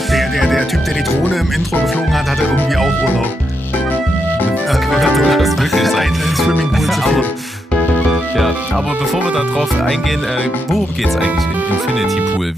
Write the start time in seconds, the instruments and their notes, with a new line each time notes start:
0.08 fingered electric bass C2, accordion E5, bombo low, high conga, low conga, long guiro
0.25 accordion G5, high conga
0.37 upright piano C4, accordion D#5
0.41 fingered electric bass E2, upright piano E4 A4, accordion E5, bombo low, bombo rim, high conga, short guiro
0.58 accordion G5, short guiro
0.70 accordion F#5
0.75 fingered electric bass E1, accordion G5, bombo low, high conga, long guiro
1.08 upright piano B3 E4 G4, bombo rim, high conga, short guiro
1.25 high conga, short guiro
1.41 fingered electric bass G1, bombo low, high conga, low conga, long guiro
1.74 fingered electric bass B1, upright piano B3 E4 A4, accordion E5, bombo rim, high conga, short guiro
1.91 accordion G5, short guiro
2.02 accordion G#5
2.07 fingered electric bass E1, accordion A5, bombo low, high conga, long guiro
2.40 upright piano B3 E4 A4, accordion G5, bombo rim, high conga, short guiro
2.57 accordion E5, short guiro
2.70 fingered electric bass G1, accordion D#5
2.74 accordion E5, bombo low, high conga, low conga, long guiro
3.07 fingered electric bass B1, upright piano B3 E4 G4, bombo rim, high conga, low conga, short guiro
3.23 bombo rim, short guiro
3.40 fingered electric bass C2, bombo low, high conga, long guiro
3.73 upright piano C4 E4 G4, accordion G5, bombo rim, high conga, short guiro
3.86 accordion D#5
3.90 accordion E5, high conga, short guiro
4.06 fingered electric bass E2, bombo low, high conga, low conga, long guiro
4.39 fingered electric bass G2, upright piano C4 E4 G4, accordion E5, bombo rim, high conga, short guiro
4.57 accordion D5, short guiro
4.73 fingered electric bass C2, accordion A4, bombo low, high conga, long guiro
4.89 accordion D4 G4
5.06 upright piano C4 E4 G4, bombo rim, high conga, short guiro
5.23 short guiro
5.39 fingered electric bass E2, bombo low, high conga, low conga, long guiro
5.72 fingered electric bass G2, upright piano C4 E4 A4, bombo rim, high conga, low conga, short guiro
5.85 accordion G#5
5.89 accordion A5, short guiro
6.06 fingered electric bass E2, accordion D6, bombo low, high conga, long guiro
6.23 accordion D6
6.35 upright piano B3, accordion C#6
6.39 upright piano E4 G#4, accordion D6, bombo rim, high conga, short guiro
6.56 accordion D6, short guiro
6.72 fingered electric bass G#2, accordion D6, bombo low, high conga, low conga, long guiro
6.88 accordion B5
7.05 fingered electric bass B1, upright piano B3 E4 G#4, bombo rim, high conga, short guiro
7.22 short guiro
7.71 fingered electric bass E2, upright piano B3 E4 G#4, bombo low, high conga, long guiro
7.88 fingered electric bass E2, upright piano B3 E4 G#4, bombo low, high conga, long guiro
8.01 fingered electric bass E2, accordion C#6
8.05 upright piano B3 E4 G#4, accordion D6, bombo low, high conga, long guiro
8.21 accordion E5
8.38 fingered electric bass E2, upright piano B3 E4 G#4, accordion D6, bombo low, high conga, long guiro
8.54 tenor saxophone C4, accordion D6
8.71 fingered electric bass G2, tenor saxophone D4, bombo low, bombo rim, high conga
8.87 tenor saxophone A4
9.04 upright piano B3 D4 G4, bombo rim, high conga, short guiro
9.20 tenor saxophone G4, bombo rim, short guiro
9.37 fingered electric bass B2, bombo rim, high conga, long guiro
9.70 fingered electric bass B2, upright piano B3 D4 E4, tenor saxophone E4, bombo low, bombo rim, high conga, short guiro
9.86 tenor saxophone D4, bombo rim, short guiro
10.04 fingered electric bass C2, bombo low, bombo rim, long guiro
10.37 upright piano C4 E4 G4, tenor saxophone C4, bombo rim, high conga, short guiro
10.54 bombo rim, short guiro
10.71 fingered electric bass E2, bombo rim, high conga, long guiro
11.04 fingered electric bass E2, upright piano C4 E4 A4, bombo low, bombo rim, high conga, short guiro
11.21 tenor saxophone E4, bombo rim, short guiro
11.38 fingered electric bass E2, bombo low, bombo rim, high conga, long guiro
11.54 tenor saxophone G4
11.71 upright piano B3 E4 G4, bombo rim, high conga, short guiro
11.81 tenor saxophone B4
11.88 tenor saxophone A4, bombo rim, short guiro
12.04 fingered electric bass G2, bombo rim, high conga, long guiro